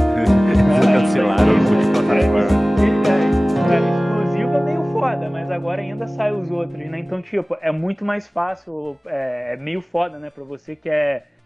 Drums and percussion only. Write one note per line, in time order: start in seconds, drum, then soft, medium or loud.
0.26 kick medium
0.26 shaker medium
0.55 kick medium
0.55 shaker soft
0.82 cross-stick medium
0.82 shaker soft
0.98 cross-stick soft
1.10 shaker soft
1.38 kick loud
1.38 shaker medium
1.66 shaker soft
1.82 shaker soft
1.94 cross-stick medium
1.94 shaker soft
2.22 kick medium
2.22 shaker soft
2.49 kick medium
2.49 shaker medium
2.77 kick medium
2.77 shaker soft
3.04 cross-stick medium
3.04 shaker soft
3.20 cross-stick soft
3.32 kick medium
3.32 shaker soft
3.48 shaker soft